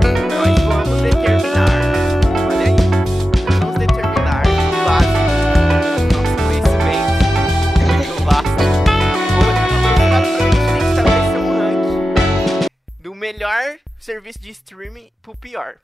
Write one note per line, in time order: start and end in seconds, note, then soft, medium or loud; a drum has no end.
0.00 0.17 F#1 medium
0.00 4.27 E3 medium
0.00 1.94 F#3 medium
0.00 2.21 B3 medium
0.00 0.29 B3 medium
0.00 1.91 D4 medium
0.00 1.92 E4 medium
0.00 4.27 F#4 medium
0.00 1.92 A4 medium
0.00 1.93 B4 medium
0.00 muted clean electric guitar stroke soft
0.00 kick loud
0.00 closed hi-hat medium
0.15 0.27 E4 medium
0.15 0.28 F#4 medium
0.15 0.29 B4 medium
0.15 closed hi-hat soft
0.28 0.45 E4 medium
0.28 0.88 E4 loud
0.28 0.43 F#4 medium
0.28 0.42 B4 medium
0.28 open hi-hat medium
0.43 0.55 F#2 medium
0.43 muted clean electric guitar stroke soft
0.43 closed hi-hat medium
0.57 0.78 D2 medium
0.57 muted clean electric guitar stroke soft
0.57 kick loud
0.57 snare loud
0.57 closed hi-hat medium
0.70 0.83 E4 medium
0.70 0.84 F#4 medium
0.70 0.85 B4 medium
0.70 closed hi-hat soft
0.84 1.06 B1 medium
0.84 1.16 C#4 medium
0.84 muted clean electric guitar stroke soft
0.84 open hi-hat medium
0.99 muted clean electric guitar stroke soft
0.99 closed hi-hat soft
1.11 1.41 E4 loud
1.11 muted clean electric guitar stroke soft
1.11 muted fingered electric bass stroke soft
1.11 kick loud
1.11 closed hi-hat medium
1.26 1.37 F#2 medium
1.26 1.38 E4 medium
1.26 1.38 F#4 medium
1.26 1.40 C#5 medium
1.26 closed hi-hat soft
1.39 2.21 D4 loud
1.39 muted clean electric guitar stroke soft
1.39 open hi-hat medium
1.53 1.65 F#2 medium
1.53 muted clean electric guitar stroke soft
1.53 closed hi-hat soft
1.66 1.89 B1 medium
1.66 muted clean electric guitar stroke soft
1.66 kick loud
1.66 snare medium
1.66 closed hi-hat medium
1.80 1.92 E4 medium
1.80 1.92 F#4 soft
1.80 1.94 B4 medium
1.80 closed hi-hat medium
1.93 2.23 F1 medium
1.93 2.14 E4 medium
1.93 2.07 F#4 medium
1.93 2.06 B4 medium
1.93 open hi-hat medium
2.07 muted clean electric guitar stroke soft
2.07 closed hi-hat soft
2.20 2.44 F#1 loud
2.20 3.85 F#3 medium
2.20 4.27 A3 medium
2.20 3.85 C#4 medium
2.20 3.85 E4 medium
2.20 3.86 A4 medium
2.20 2.31 F5 medium
2.20 muted clean electric guitar stroke soft
2.20 kick loud
2.20 closed hi-hat medium
2.25 3.03 E4 medium
2.31 3.59 F#5 medium
2.35 2.47 C#4 medium
2.35 2.48 E4 medium
2.35 2.49 A4 medium
2.35 closed hi-hat soft
2.48 2.65 C#4 medium
2.48 2.64 E4 medium
2.48 2.63 A4 medium
2.48 open hi-hat medium
2.64 2.75 F#2 loud
2.64 muted clean electric guitar stroke soft
2.64 closed hi-hat soft
2.78 2.99 F#2 loud
2.78 muted clean electric guitar stroke soft
2.78 kick loud
2.78 snare loud
2.78 closed hi-hat medium
2.92 3.04 C#4 medium
2.92 3.05 E4 medium
2.92 3.05 A4 medium
2.92 closed hi-hat soft
3.06 3.27 F#1 medium
3.06 muted clean electric guitar stroke soft
3.06 open hi-hat medium
3.20 muted clean electric guitar stroke soft
3.20 closed hi-hat soft
3.33 muted clean electric guitar stroke soft
3.33 muted fingered electric bass stroke soft
3.33 kick loud
3.33 snare medium
3.47 3.58 F#2 medium
3.47 3.59 C#4 medium
3.47 3.60 E4 medium
3.47 3.61 B4 medium
3.47 snare medium
3.61 3.87 F#5 medium
3.61 high tom medium
3.75 3.86 F#1 medium
3.75 muted clean electric guitar stroke soft
3.75 high tom medium
3.88 4.14 E5 medium
3.88 4.03 C#6 medium
3.88 muted clean electric guitar stroke soft
3.88 kick loud
3.88 mid tom medium
4.03 4.15 C#4 soft
4.03 4.16 E4 medium
4.03 4.17 A4 medium
4.03 4.16 E6 medium
4.03 mid tom medium
4.16 4.38 D#1 medium
4.16 4.37 C#4 medium
4.16 4.31 E4 medium
4.16 4.30 A4 medium
4.16 4.42 C#5 medium
4.16 4.30 C#6 medium
4.16 floor tom loud
4.30 4.57 A5 medium
4.30 muted clean electric guitar stroke soft
4.30 floor tom medium
4.42 4.65 E1 medium
4.42 6.63 D3 medium
4.42 6.60 E3 medium
4.42 6.63 G3 medium
4.42 8.55 A3 medium
4.42 6.60 E4 medium
4.42 6.63 E4 medium
4.42 6.61 F#4 medium
4.42 6.34 F#4 loud
4.42 6.61 G4 medium
4.42 4.71 G4 loud
4.42 6.61 A4 medium
4.42 6.62 D5 medium
4.42 6.33 F#5 loud
4.42 muted clean electric guitar stroke soft
4.42 kick medium
4.42 crash medium
4.58 4.71 D4 medium
4.58 4.71 G4 medium
4.58 4.72 A4 loud
4.58 closed hi-hat soft
4.72 4.87 D4 medium
4.72 5.01 F#4 loud
4.72 4.88 G4 medium
4.72 4.86 A4 medium
4.72 open hi-hat medium
4.87 4.97 E1 medium
4.87 muted clean electric guitar stroke soft
4.87 closed hi-hat soft
5.00 5.28 G1 medium
5.00 5.29 E4 loud
5.00 muted clean electric guitar stroke soft
5.00 kick loud
5.00 snare loud
5.00 closed hi-hat medium
5.15 5.26 D4 medium
5.15 5.27 G4 medium
5.15 5.27 A4 medium
5.15 closed hi-hat soft
5.28 5.48 A1 medium
5.28 5.99 D4 loud
5.28 muted clean electric guitar stroke soft
5.28 open hi-hat medium
5.42 muted clean electric guitar stroke soft
5.42 closed hi-hat soft
5.55 5.76 E2 loud
5.55 muted clean electric guitar stroke soft
5.55 kick medium
5.55 closed hi-hat medium
5.70 5.81 D4 medium
5.70 5.83 G4 medium
5.70 5.83 B4 medium
5.70 closed hi-hat soft
5.82 muted clean electric guitar stroke soft
5.82 open hi-hat medium
5.97 6.07 E1 loud
5.97 6.40 B3 medium
5.97 muted clean electric guitar stroke soft
5.97 closed hi-hat soft
6.10 6.31 G1 loud
6.10 muted clean electric guitar stroke medium
6.10 kick loud
6.10 snare medium
6.10 closed hi-hat medium
6.24 6.36 D4 medium
6.24 6.37 G4 medium
6.24 6.37 A4 medium
6.24 closed hi-hat medium
6.37 6.59 D#1 medium
6.37 6.93 A3 medium
6.37 6.57 D4 medium
6.37 6.52 G4 medium
6.37 6.51 A4 medium
6.37 open hi-hat medium
6.52 muted clean electric guitar stroke soft
6.52 closed hi-hat soft
6.63 6.86 E1 loud
6.63 8.56 C#3 medium
6.63 8.54 E3 medium
6.63 8.54 E4 medium
6.63 8.54 G4 medium
6.63 8.27 G4 medium
6.63 8.57 G4 medium
6.63 8.55 B4 medium
6.63 8.55 C#5 medium
6.63 8.28 G5 loud
6.63 muted clean electric guitar stroke soft
6.63 kick loud
6.63 closed hi-hat medium
6.80 6.91 C#4 medium
6.80 6.92 G4 medium
6.80 6.93 A4 medium
6.80 closed hi-hat soft
6.93 7.08 C#4 medium
6.93 7.07 G4 medium
6.93 7.07 A4 medium
6.93 open hi-hat medium
7.08 7.17 E1 medium
7.08 muted clean electric guitar stroke soft
7.08 closed hi-hat soft
7.21 7.42 G1 medium
7.21 muted clean electric guitar stroke medium
7.21 kick loud
7.21 snare loud
7.21 closed hi-hat medium
7.36 7.47 C#4 medium
7.36 7.47 G4 medium
7.36 7.48 A4 medium
7.36 closed hi-hat soft
7.48 7.69 E1 loud
7.48 muted clean electric guitar stroke soft
7.48 open hi-hat medium
7.62 muted clean electric guitar stroke soft
7.62 closed hi-hat medium
7.75 7.97 E2 loud
7.75 muted clean electric guitar stroke soft
7.75 kick medium
7.75 closed hi-hat medium
7.89 8.01 C#4 medium
7.89 8.02 G4 medium
7.89 8.03 B4 medium
7.89 closed hi-hat soft
8.02 muted clean electric guitar stroke soft
8.02 open hi-hat medium
8.18 8.28 E1 medium
8.18 muted clean electric guitar stroke soft
8.18 closed hi-hat soft
8.31 muted clean electric guitar stroke soft
8.31 kick loud
8.31 snare loud
8.31 closed hi-hat medium
8.45 8.55 G1 medium
8.45 8.58 C#4 medium
8.45 8.59 G4 medium
8.45 8.59 A4 medium
8.45 closed hi-hat medium
8.57 8.73 F#1 medium
8.57 12.68 E3 medium
8.57 10.74 F#3 medium
8.57 11.05 B3 medium
8.57 10.75 D4 medium
8.57 10.75 E4 medium
8.57 8.78 E4 medium
8.57 10.76 F#4 loud
8.57 12.68 F#4 medium
8.57 8.73 F#4 medium
8.57 10.76 A4 medium
8.57 10.76 B4 medium
8.57 8.72 B4 medium
8.57 10.76 F#5 loud
8.57 open hi-hat medium
8.73 8.83 F1 medium
8.73 muted clean electric guitar stroke medium
8.73 closed hi-hat soft
8.86 9.07 F#1 loud
8.86 9.17 A4 loud
8.86 muted clean electric guitar stroke soft
8.86 kick loud
8.86 closed hi-hat medium
9.00 9.13 E4 medium
9.00 9.14 F#4 medium
9.00 9.14 B4 medium
9.00 closed hi-hat soft
9.14 9.29 E4 medium
9.14 9.29 F#4 medium
9.14 9.97 F#4 loud
9.14 9.27 B4 medium
9.14 open hi-hat medium
9.29 9.39 F#1 loud
9.29 muted clean electric guitar stroke medium
9.29 closed hi-hat medium
9.41 9.62 A1 medium
9.41 9.51 F#3 medium
9.41 9.51 E4 medium
9.41 9.51 A4 loud
9.41 muted clean electric guitar stroke medium
9.41 kick loud
9.41 snare loud
9.41 closed hi-hat medium
9.56 9.68 E4 medium
9.56 9.69 F#4 medium
9.56 9.69 B4 medium
9.56 closed hi-hat soft
9.69 9.91 B1 medium
9.69 muted clean electric guitar stroke medium
9.69 open hi-hat medium
9.83 9.92 F#3 medium
9.83 9.92 E4 medium
9.83 9.92 A4 medium
9.83 muted clean electric guitar stroke medium
9.83 closed hi-hat soft
9.96 10.18 F#2 loud
9.96 10.06 F#3 medium
9.96 10.06 E4 medium
9.96 10.55 E4 loud
9.96 10.06 A4 medium
9.96 muted clean electric guitar stroke medium
9.96 kick medium
9.96 closed hi-hat medium
10.11 10.24 E4 medium
10.11 10.24 F#4 medium
10.11 10.25 C#5 medium
10.11 closed hi-hat soft
10.24 muted clean electric guitar stroke soft
10.24 open hi-hat medium
10.39 10.49 F#1 medium
10.39 10.78 F#3 loud
10.39 10.78 E4 loud
10.39 10.78 B4 loud
10.39 muted clean electric guitar stroke soft
10.39 closed hi-hat medium
10.52 10.73 A1 loud
10.52 10.83 D4 medium
10.52 muted clean electric guitar stroke soft
10.52 kick loud
10.52 snare loud
10.52 closed hi-hat medium
10.68 10.78 E4 medium
10.68 10.79 F#4 medium
10.68 10.80 B4 medium
10.68 closed hi-hat medium
10.79 11.01 F1 medium
10.79 10.99 E4 medium
10.79 12.18 E4 medium
10.79 10.94 F#4 medium
10.79 10.93 B4 medium
10.79 open hi-hat medium
10.94 muted clean electric guitar stroke soft
10.94 closed hi-hat soft
11.05 11.26 F#1 medium
11.05 11.25 F#3 loud
11.05 11.22 F#3 loud
11.05 12.68 A3 medium
11.05 11.25 C#4 loud
11.05 11.25 E4 loud
11.05 11.22 E4 loud
11.05 11.26 E4 loud
11.05 11.27 E4 loud
11.05 11.26 A4 loud
11.05 11.22 A4 loud
11.05 11.26 C#5 loud
11.05 11.26 E5 loud
11.05 11.26 F#5 loud
11.05 kick loud
11.05 crash medium
11.09 snare loud
12.15 12.37 F#1 loud
12.15 12.35 F#3 loud
12.15 12.32 F#3 loud
12.15 12.35 C#4 loud
12.15 12.36 E4 loud
12.15 12.32 E4 loud
12.15 12.37 E4 loud
12.15 12.36 A4 loud
12.15 12.32 A4 medium
12.15 12.36 E5 loud
12.15 12.37 F#5 loud
12.15 kick loud
12.15 snare medium
12.15 crash medium
12.46 snare medium
12.61 snare medium